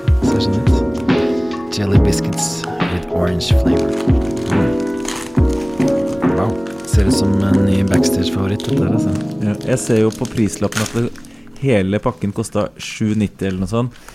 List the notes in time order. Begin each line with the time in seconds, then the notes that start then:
Already playing: F#3 A#3 C#4 E4 A#4
0.08 kick
0.22 D#2 F#3 B3 C#4, maracas, shaker
0.27 D#4 A#4
0.53 shaker
0.67 D#2 F#3 B3 C#4, kick, closed hi-hat, maracas, shaker
0.71 D#4 A#4
0.95 shaker
1.08 F#3 B3 C4, snare, clap, maracas, shaker
1.13 E4 G#4
1.36 shaker
1.51 closed hi-hat, high woodblock, shaker, maracas
1.94 E3 A#3 C#4, kick, shaker
1.98 D#4 G#4
2.22 shaker
2.38 G#5, closed hi-hat, shaker
2.67 A#4 F#5
2.80 snare, clap, shaker
3.09 G#4 E5, shaker
3.22 F#4 D#5
3.27 closed hi-hat, shaker
3.51 E4 C#5, kick
3.65 F#3 A#3 C#4, shaker
3.70 E4 G#4
3.96 shaker
4.07 F#3 A#3 C#4, kick, closed hi-hat, shaker
4.12 E4 F#4
4.37 shaker
4.52 G3 B3 D4, snare, clap, shaker
4.56 E4 B4
4.79 shaker
4.94 closed hi-hat, shaker
5.37 F#3 A#3 C#4, kick
5.41 D#4 A#4
5.79 F#3 A#3 C#4, closed hi-hat
5.84 D#4 C#5
6.23 F#3 A#3 C#4, snare, clap
6.28 E4 A#4
6.70 closed hi-hat
6.93 kick
7.06 D#2 F#3 B3 C#4
7.11 D#4 A#4
7.50 D#2 F#3 B3 C#4
7.55 D#4 B4
7.94 F#3 B3 C4
7.98 E4 G#4
8.70 C#3
8.76 E3
8.82 G#3
8.88 A#3
8.94 D#4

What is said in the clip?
Ser sånn ut. Jelly biscuits with orange flavor. Mm. Wow. Ser ut som en ny backstage-favoritt, dette her, altså. Ja, jeg ser jo på prislappen at det, hele pakken kosta 7,90 eller noe sånt.